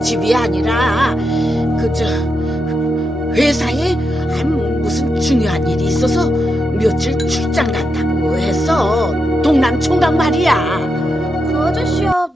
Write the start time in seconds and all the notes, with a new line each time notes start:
Already playing: D#2 A#2 D#4 F#4 A#4 D#5 F#5
2.94 F#4 F#5
6.88 C#5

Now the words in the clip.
집이 아니라, 그, 저, 그 회사에, 아니, 무슨 중요한 일이 있어서 며칠 출장 간다고 해서, 동남 총각 말이야. 그 아저씨야